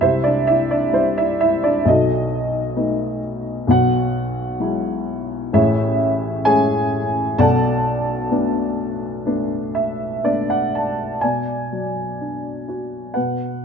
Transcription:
0.01 1.81 C2 medium
0.01 1.81 C3 medium
0.01 0.23 E4 medium
0.01 0.23 G4 medium
0.01 0.23 C5 medium
0.01 0.22 E5 medium
0.24 0.47 D4 medium
0.24 0.48 D5 medium
0.47 0.70 E4 medium
0.47 0.71 E5 medium
0.71 0.93 D4 medium
0.71 0.94 D5 medium
0.92 1.82 G3 soft
0.92 0.94 C4 soft
0.92 1.16 C4 medium
0.92 1.18 E4 medium
0.92 1.15 C5 medium
1.18 1.40 E4 medium
1.18 1.39 E5 medium
1.41 1.62 E4 medium
1.41 1.64 E5 medium
1.64 1.85 D4 medium
1.64 1.86 D5 medium
1.85 3.64 B1 medium
1.85 3.64 B2 medium
1.85 3.19 D#5 medium
1.89 2.75 D#4 medium
1.89 3.20 F#4 medium
1.89 3.20 A4 medium
2.76 3.65 A3 soft
2.76 3.65 B3 soft
2.76 3.65 D#4 medium
3.67 5.49 B1 medium
3.67 5.49 B2 medium
3.67 5.50 F#4 medium
3.67 5.50 F#5 medium
4.60 5.50 F#3 medium
4.60 5.50 G#3 soft
4.60 5.50 E4 medium
5.53 7.33 A1 medium
5.53 7.34 A2 medium
5.53 6.42 E4 medium
5.53 6.42 G#4 medium
5.53 6.42 C#5 medium
5.53 6.41 E5 medium
6.45 7.34 G#3 medium
6.45 7.35 A3 soft
6.45 7.35 C#4 medium
6.45 7.34 G#4 medium
6.45 7.34 C#5 medium
6.45 7.40 G#5 loud
7.38 11.20 B1 medium
7.38 11.20 B2 medium
7.38 10.22 A4 medium
7.38 10.22 D5 medium
7.38 10.22 F#5 medium
7.38 10.21 A5 loud
8.31 9.24 A3 medium
8.31 9.24 B3 soft
8.31 9.24 D4 medium
9.25 10.21 A3 medium
9.25 10.22 B3 soft
9.25 10.22 D4 medium
9.75 10.21 E5 medium
10.24 11.20 A3 medium
10.24 11.20 B3 soft
10.24 11.20 D4 medium
10.24 10.48 D5 medium
10.50 10.73 F#5 medium
10.75 11.20 A5 medium
11.21 13.12 B2 soft
11.21 13.12 D5 medium
11.21 13.20 G#5 medium
11.72 13.12 F#3 soft
12.21 13.13 D4 soft
12.68 13.14 F#4 soft
13.14 13.65 B2 medium
13.14 13.65 B4 soft
13.14 13.65 F#5 medium

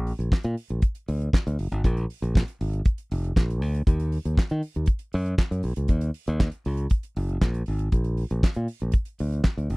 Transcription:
0.00 0.11 A#1 loud
0.07 open hi-hat medium
0.19 0.29 A#1 medium
0.19 closed hi-hat soft
0.32 kick loud
0.32 snare loud
0.32 clap medium
0.43 0.54 A#2 medium
0.43 closed hi-hat soft
0.57 open hi-hat medium
0.69 0.80 A#1 medium
0.69 closed hi-hat soft
0.82 kick loud
0.82 closed hi-hat medium
0.95 closed hi-hat soft
1.08 1.28 D2 medium
1.08 open hi-hat medium
1.21 closed hi-hat soft
1.33 kick loud
1.33 snare loud
1.33 clap medium
1.47 1.56 D2 medium
1.47 closed hi-hat soft
1.59 1.69 F#1 medium
1.59 open hi-hat medium
1.72 1.81 G#1 medium
1.72 closed hi-hat soft
1.84 2.04 A#1 loud
1.84 kick loud
1.84 closed hi-hat medium
1.97 closed hi-hat soft
2.10 open hi-hat medium
2.22 2.42 A#1 medium
2.22 closed hi-hat soft
2.35 kick loud
2.35 snare loud
2.35 clap medium
2.48 closed hi-hat soft
2.61 2.81 G#1 loud
2.61 open hi-hat medium
2.73 closed hi-hat soft
2.85 kick loud
2.85 closed hi-hat medium
2.98 closed hi-hat soft
3.11 3.31 F1 medium
3.11 open hi-hat medium
3.24 closed hi-hat soft
3.36 3.62 A#1 medium
3.36 kick loud
3.36 snare loud
3.36 clap medium
3.50 closed hi-hat soft
3.62 3.82 D2 medium
3.62 open hi-hat medium
3.75 closed hi-hat soft
3.87 4.17 D#2 medium
3.87 kick loud
3.87 closed hi-hat medium
4.00 closed hi-hat soft
4.12 open hi-hat medium
4.25 4.35 D#2 medium
4.25 closed hi-hat soft
4.37 kick loud
4.37 snare loud
4.37 clap medium
4.50 4.61 D#3 medium
4.50 closed hi-hat soft
4.63 open hi-hat medium
4.75 4.86 D#2 medium
4.75 closed hi-hat soft
4.86 kick loud
4.86 closed hi-hat medium
4.99 closed hi-hat soft
5.13 5.34 F#2 medium
5.13 open hi-hat medium
5.26 closed hi-hat soft
5.38 kick loud
5.38 snare loud
5.38 clap medium
5.51 5.61 F#2 medium
5.51 closed hi-hat soft
5.63 5.74 B1 medium
5.63 open hi-hat medium
5.76 5.87 C#2 medium
5.76 closed hi-hat soft
5.88 6.09 D#2 medium
5.88 kick medium
5.88 closed hi-hat medium
6.01 closed hi-hat soft
6.14 open hi-hat medium
6.27 6.48 D#2 loud
6.27 closed hi-hat soft
6.40 kick loud
6.40 snare loud
6.40 clap medium
6.51 closed hi-hat soft
6.65 6.86 C#2 medium
6.65 open hi-hat medium
6.77 closed hi-hat soft
6.90 kick loud
6.90 closed hi-hat medium
7.03 closed hi-hat soft
7.16 7.37 F#1 medium
7.16 open hi-hat medium
7.29 closed hi-hat soft
7.41 7.62 A#1 loud
7.41 kick loud
7.41 snare loud
7.41 clap medium
7.54 closed hi-hat soft
7.66 7.88 G#1 medium
7.66 open hi-hat medium
7.79 closed hi-hat medium
7.92 8.23 A#1 medium
7.92 kick medium
7.92 closed hi-hat medium
8.04 closed hi-hat soft
8.17 open hi-hat medium
8.30 8.41 A#1 medium
8.30 closed hi-hat soft
8.43 kick loud
8.43 snare loud
8.43 clap medium
8.54 8.66 A#2 medium
8.54 closed hi-hat soft
8.68 open hi-hat medium
8.80 8.92 A#1 medium
8.80 closed hi-hat soft
8.92 kick loud
8.92 closed hi-hat medium
9.05 closed hi-hat soft
9.19 9.40 D2 medium
9.19 open hi-hat medium
9.32 closed hi-hat soft
9.44 kick loud
9.44 snare loud
9.44 clap medium
9.57 9.68 D2 medium
9.57 closed hi-hat soft
9.70 9.76 F#1 medium
9.70 open hi-hat medium

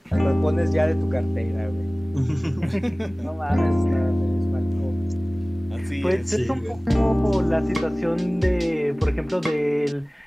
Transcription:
0.11 3.47 F2 medium
0.11 3.48 G#3 medium
0.15 3.49 C4 medium
0.15 3.50 D#4 medium
0.20 3.51 G4 medium
3.50 6.85 F2 medium
3.50 6.86 G#3 medium
3.54 6.87 C4 medium
3.54 6.88 D#4 medium
3.58 6.89 F4 medium
6.87 9.92 C2 medium
6.87 9.92 A#3 medium
6.87 9.92 D4 medium
6.87 kick medium
6.87 closed hi-hat medium
6.93 9.92 D#4 medium
6.93 9.92 G4 medium
7.33 closed hi-hat medium
7.75 cross-stick medium
7.75 closed hi-hat medium
8.18 closed hi-hat soft
8.42 kick medium
8.42 closed hi-hat soft
8.61 closed hi-hat medium
9.01 kick medium
9.01 closed hi-hat soft
9.30 closed hi-hat soft
9.43 cross-stick medium
9.43 closed hi-hat medium
9.87 closed hi-hat medium

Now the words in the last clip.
hasta pones ya de tu cartera, güey. No mames, hasta me desfalcó. Así Pues es. Sí, un güey. poco la situación de, por ejemplo, del